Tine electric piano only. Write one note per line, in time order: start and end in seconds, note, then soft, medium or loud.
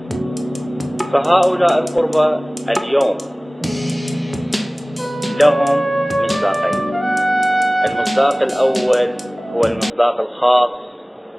0.00 0.10 E3 medium
0.00 0.10 A3 medium
0.00 0.10 B3 medium
0.00 0.12 C#4 medium
0.00 0.12 F#4 medium
0.08 3.58 D3 medium
0.08 3.59 A3 medium
0.08 3.60 B3 medium
0.13 3.61 C#4 medium
0.13 3.62 F#4 medium
3.61 6.67 E3 medium
3.61 6.68 A3 medium
3.61 6.69 B3 medium
3.66 6.70 C#3 medium
3.66 6.71 G#4 medium
6.70 9.90 G3 medium
6.70 9.90 A3 medium
6.70 9.90 B3 medium
6.75 9.90 D4 medium
6.75 9.90 F#4 medium
9.38 9.79 E5 medium
9.82 9.90 F#5 medium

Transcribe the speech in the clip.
فهؤلاء القربى اليوم لهم مصداقين. المصداق الأول هو المصداق الخاص